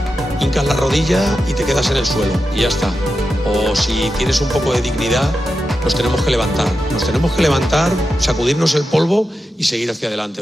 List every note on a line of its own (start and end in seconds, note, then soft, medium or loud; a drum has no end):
0.00 4.22 D3 medium
0.00 0.15 F#3 medium
0.00 2.30 F#3 medium
0.00 0.38 A3 medium
0.00 2.30 B3 medium
0.00 0.15 D4 medium
0.00 2.30 F#4 medium
0.00 0.15 A4 medium
0.00 0.15 D5 loud
0.00 0.32 F#5 loud
0.00 0.33 F#5 loud
0.06 0.14 D1 medium
0.06 finger snap medium
0.06 clap soft
0.18 0.30 F#3 medium
0.18 0.30 D4 medium
0.18 0.21 D4 medium
0.18 0.30 A4 medium
0.18 0.30 B4 medium
0.18 cross-stick medium
0.18 mid tom medium
0.18 open hi-hat loud
0.18 ride medium
0.18 high conga medium
0.30 0.38 A1 medium
0.30 0.35 C#4 medium
0.30 closed hi-hat medium
0.42 0.54 F#3 medium
0.42 8.06 A3 medium
0.42 0.47 B3 medium
0.42 0.54 D4 medium
0.42 0.54 A4 medium
0.42 1.05 B4 loud
0.42 0.54 B4 medium
0.42 1.05 B4 loud
0.42 kick loud
0.42 closed hi-hat medium
0.42 ride medium
0.66 0.74 B1 medium
0.66 0.78 F#3 medium
0.66 0.71 D4 loud
0.66 0.78 D4 medium
0.66 0.78 A4 medium
0.66 0.78 C#5 medium
0.66 mid tom medium
0.66 open hi-hat loud
0.66 ride medium
0.78 0.86 B1 medium
0.78 0.83 F#4 medium
0.78 cross-stick soft
0.78 closed hi-hat medium
0.90 0.95 B3 loud
0.90 finger snap medium
0.90 kick loud
0.90 clap loud
0.90 closed hi-hat soft
0.90 ride medium
0.90 high conga medium
1.02 1.10 B1 medium
1.02 1.22 F#3 medium
1.02 1.22 D4 medium
1.02 1.22 A4 medium
1.02 1.22 D5 loud
1.14 1.17 D4 loud
1.14 1.77 B4 loud
1.14 cross-stick medium
1.14 mid tom medium
1.14 open hi-hat medium
1.14 ride medium
1.14 high conga medium
1.26 1.34 B1 medium
1.26 1.35 F#3 medium
1.26 1.35 D4 medium
1.26 1.29 F#4 loud
1.26 1.35 A4 medium
1.26 1.35 B4 loud
1.26 closed hi-hat medium
1.38 1.58 F#3 loud
1.38 1.43 B3 loud
1.38 1.58 D4 medium
1.38 1.58 A4 medium
1.38 1.58 B4 loud
1.38 kick loud
1.38 closed hi-hat medium
1.38 ride medium
1.62 1.70 B1 loud
1.62 1.74 F#3 medium
1.62 1.67 D4 loud
1.62 1.74 D4 medium
1.62 1.74 A4 medium
1.62 1.74 C#5 loud
1.62 cross-stick soft
1.62 open hi-hat loud
1.62 ride medium
1.74 1.82 B1 medium
1.74 1.79 F#4 medium
1.74 closed hi-hat medium
1.86 1.94 B3 medium
1.86 2.49 D5 loud
1.86 kick loud
1.86 clap loud
1.86 closed hi-hat soft
1.86 ride medium
1.98 2.06 B1 medium
1.98 2.19 F#3 medium
1.98 2.19 D4 medium
1.98 2.19 A4 medium
1.98 2.19 D5 loud
1.98 finger snap medium
1.98 cross-stick medium
2.10 2.13 D4 loud
2.10 mid tom medium
2.10 open hi-hat medium
2.10 ride medium
2.10 high conga medium
2.22 2.30 B1 medium
2.22 2.32 F#3 medium
2.22 2.32 D4 medium
2.22 2.25 F#4 loud
2.22 2.32 A4 medium
2.22 2.32 B4 medium
2.22 closed hi-hat medium
2.34 4.24 G3 medium
2.34 2.46 G3 medium
2.34 2.46 D4 medium
2.34 2.39 D4 medium
2.34 4.24 G4 medium
2.34 4.24 A4 medium
2.34 2.46 A4 medium
2.34 2.46 D5 medium
2.34 kick loud
2.34 closed hi-hat medium
2.34 ride medium
2.46 cross-stick soft
2.58 2.66 G1 loud
2.58 2.70 G3 medium
2.58 2.70 D4 medium
2.58 2.63 G4 loud
2.58 2.70 A4 medium
2.58 4.17 B4 loud
2.58 2.70 E5 medium
2.58 mid tom medium
2.58 open hi-hat loud
2.58 ride medium
2.70 2.78 G1 medium
2.70 2.75 A4 medium
2.70 closed hi-hat medium
2.82 2.87 D4 loud
2.82 finger snap medium
2.82 kick loud
2.82 cross-stick medium
2.82 clap loud
2.82 closed hi-hat medium
2.82 ride medium
2.82 high conga medium
2.94 3.02 G1 medium
2.94 3.14 G3 medium
2.94 3.14 D4 medium
2.94 3.14 A4 medium
2.94 3.14 G5 loud
3.06 3.09 G4 loud
3.06 mid tom medium
3.06 open hi-hat medium
3.06 ride medium
3.06 high conga medium
3.18 3.26 G1 medium
3.18 3.27 G3 medium
3.18 3.27 D4 medium
3.18 3.21 A4 loud
3.18 3.27 A4 medium
3.18 3.27 D5 loud
3.18 closed hi-hat medium
3.30 3.50 G3 loud
3.30 3.35 D4 loud
3.30 3.50 D4 medium
3.30 3.50 A4 medium
3.30 3.50 B4 loud
3.30 kick loud
3.30 cross-stick soft
3.30 closed hi-hat medium
3.30 ride medium
3.54 3.62 A1 loud
3.54 3.66 G3 medium
3.54 3.66 D4 medium
3.54 3.59 G4 loud
3.54 3.66 A4 medium
3.54 3.66 E5 loud
3.54 open hi-hat loud
3.54 ride medium
3.66 3.74 A1 medium
3.66 3.71 A4 medium
3.66 cross-stick medium
3.66 closed hi-hat medium
3.78 3.86 D4 medium
3.78 kick loud
3.78 clap loud
3.78 closed hi-hat medium
3.78 ride medium
3.90 3.98 D1 medium
3.90 4.11 G3 medium
3.90 4.11 D4 medium
3.90 4.11 A4 medium
3.90 4.11 G5 loud
3.90 finger snap medium
3.90 clap soft
4.02 4.05 G4 loud
4.02 mid tom medium
4.02 open hi-hat loud
4.02 ride medium
4.02 high conga medium
4.14 4.22 D1 medium
4.14 4.24 G3 medium
4.14 4.24 D4 medium
4.14 4.17 A4 loud
4.14 4.24 A4 medium
4.14 4.24 D5 medium
4.14 cross-stick soft
4.14 closed hi-hat medium
4.26 8.06 D3 medium
4.26 4.38 F#3 medium
4.26 8.06 F#3 medium
4.26 4.31 C#4 medium
4.26 8.06 D4 medium
4.26 4.38 D4 medium
4.26 6.16 F#4 medium
4.26 4.38 A4 medium
4.26 4.38 C#5 medium
4.26 4.88 D5 loud
4.26 4.89 D5 loud
4.26 kick loud
4.26 closed hi-hat medium
4.26 ride medium
4.50 4.58 D2 loud
4.50 4.62 F#3 medium
4.50 4.55 D4 loud
4.50 4.62 D4 medium
4.50 4.62 A4 medium
4.50 4.62 D5 medium
4.50 cross-stick medium
4.50 mid tom medium
4.50 open hi-hat loud
4.50 ride medium
4.62 4.70 D2 medium
4.62 4.67 F#4 medium
4.62 closed hi-hat medium
4.74 4.79 C#4 loud
4.74 finger snap medium
4.74 kick loud
4.74 clap loud
4.74 closed hi-hat medium
4.74 ride medium
4.74 high conga medium
4.86 4.94 D2 medium
4.86 5.06 F#3 medium
4.86 5.06 D4 medium
4.86 5.06 A4 medium
4.86 5.06 E5 loud
4.98 5.01 D4 loud
4.98 5.61 C#5 loud
4.98 cross-stick soft
4.98 mid tom medium
4.98 open hi-hat loud
4.98 ride medium
4.98 high conga medium
5.10 5.18 D2 medium
5.10 5.19 F#3 medium
5.10 5.19 D4 medium
5.10 5.13 F#4 loud
5.10 5.19 A4 medium
5.10 5.19 C#5 loud
5.10 closed hi-hat medium
5.22 5.42 F#3 loud
5.22 5.27 C#4 loud
5.22 5.42 D4 medium
5.22 5.42 A4 medium
5.22 5.42 B4 loud
5.22 kick loud
5.22 closed hi-hat medium
5.22 ride medium
5.34 cross-stick medium
5.46 5.54 D2 loud
5.46 5.58 F#3 medium
5.46 5.51 D4 loud
5.46 5.58 D4 medium
5.46 5.58 A4 medium
5.46 5.58 D5 loud
5.46 open hi-hat loud
5.46 ride medium
5.58 5.66 D2 medium
5.58 5.63 F#4 medium
5.58 closed hi-hat medium
5.70 5.78 C#4 medium
5.70 6.33 B4 loud
5.70 kick loud
5.70 clap loud
5.70 closed hi-hat medium
5.70 ride medium
5.82 5.90 D2 medium
5.82 6.03 F#3 loud
5.82 6.03 D4 medium
5.82 6.03 A4 medium
5.82 6.03 E5 loud
5.82 finger snap medium
5.82 cross-stick soft
5.94 5.97 D4 loud
5.94 mid tom medium
5.94 open hi-hat medium
5.94 ride medium
5.94 high conga medium
6.06 6.14 D2 medium
6.06 6.16 F#3 medium
6.06 6.16 D4 medium
6.06 6.09 F#4 loud
6.06 6.16 A4 medium
6.06 6.16 C#5 medium
6.06 closed hi-hat medium
6.18 6.23 C#4 medium
6.18 6.30 D4 medium
6.18 8.08 E4 medium
6.18 6.30 C#5 medium
6.18 kick loud
6.18 cross-stick medium
6.18 closed hi-hat medium
6.18 ride medium
6.42 6.50 D2 loud
6.42 6.54 F#3 medium
6.42 6.54 D4 medium
6.42 6.47 D4 loud
6.42 8.00 A4 loud
6.42 6.54 A4 medium
6.42 8.01 A4 loud
6.42 6.54 D5 medium
6.42 mid tom medium
6.42 open hi-hat loud
6.42 ride medium
6.54 6.62 D2 medium
6.54 6.59 F#4 medium
6.54 closed hi-hat medium
6.66 6.71 C#4 loud
6.66 finger snap medium
6.66 kick loud
6.66 cross-stick soft
6.66 clap loud
6.66 closed hi-hat medium
6.66 ride medium
6.66 high conga medium
6.78 6.86 D2 medium
6.78 6.98 F#3 loud
6.78 6.98 D4 medium
6.78 6.98 A4 medium
6.78 6.98 E5 loud
6.90 6.93 D4 loud
6.90 mid tom medium
6.90 open hi-hat loud
6.90 ride medium
6.90 high conga medium
7.02 7.10 D2 medium
7.02 7.11 F#3 medium
7.02 7.11 D4 medium
7.02 7.05 F#4 loud
7.02 7.11 A4 medium
7.02 7.11 C#5 loud
7.02 cross-stick medium
7.02 closed hi-hat medium
7.14 7.34 F#3 loud
7.14 7.19 C#4 loud
7.14 7.34 D4 medium
7.14 7.34 A4 medium
7.14 7.34 B4 loud
7.14 kick loud
7.14 closed hi-hat medium
7.14 ride medium
7.38 7.46 E2 loud
7.38 7.50 F#3 medium
7.38 7.43 C#4 medium
7.38 7.50 D4 medium
7.38 7.50 A4 medium
7.38 7.50 D5 medium
7.38 open hi-hat loud
7.38 ride medium
7.50 7.58 E2 medium
7.50 7.55 C#4 medium
7.50 cross-stick soft
7.50 closed hi-hat medium
7.50 high conga loud
7.62 7.65 A4 medium
7.62 kick loud
7.62 clap loud
7.62 closed hi-hat medium
7.62 ride medium
7.74 7.82 A1 medium
7.74 7.95 F#3 medium
7.74 7.95 D4 medium
7.74 7.95 A4 medium
7.74 7.95 E5 loud
7.74 finger snap medium
7.74 clap soft
7.86 7.94 D5 medium
7.86 cross-stick medium
7.86 mid tom medium
7.86 open hi-hat loud
7.86 ride medium
7.86 high conga medium
7.98 8.06 A1 medium
7.98 8.08 F#3 medium
7.98 8.03 C#4 medium
7.98 8.08 D4 medium
7.98 8.08 A4 medium
7.98 8.08 C#5 medium
7.98 closed hi-hat medium
8.10 8.32 D2 loud
8.10 8.33 D3 medium
8.10 8.28 F#3 medium
8.10 8.33 F#3 medium
8.10 8.33 A3 medium
8.10 8.33 C#4 medium
8.10 8.28 D4 medium
8.10 8.33 F#4 medium
8.10 8.28 A4 loud
8.10 8.28 A4 medium
8.10 8.28 C#5 loud
8.10 kick loud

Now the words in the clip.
hincas la rodilla y te quedas en el suelo. Y ya está. O si tienes un poco de dignidad, nos tenemos que levantar. Nos tenemos que levantar, sacudirnos el polvo y seguir hacia adelante.